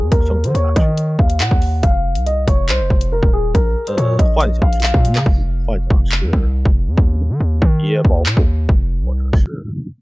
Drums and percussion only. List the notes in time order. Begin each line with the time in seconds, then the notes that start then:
0.12 kick, closed hi-hat
0.44 closed hi-hat
0.55 closed hi-hat
0.76 kick, closed hi-hat
0.98 closed hi-hat
1.19 kick
1.30 closed hi-hat
1.40 clap, closed hi-hat
1.51 kick
1.62 open hi-hat
1.83 kick, closed hi-hat
2.15 closed hi-hat
2.26 closed hi-hat
2.48 kick, closed hi-hat
2.69 clap, closed hi-hat
2.90 kick
3.01 closed hi-hat
3.23 kick
3.55 kick, closed hi-hat
3.87 closed hi-hat
3.98 closed hi-hat
4.19 kick, closed hi-hat
4.41 closed hi-hat
4.62 kick
4.73 closed hi-hat
4.80 clap, closed hi-hat
4.87 closed hi-hat
4.94 kick
5.05 closed hi-hat
5.15 clap
5.26 kick
5.90 kick
6.12 clap
6.33 kick
6.65 kick
6.98 kick
7.62 kick
8.05 kick
8.26 clap
8.37 kick
8.69 kick
9.33 kick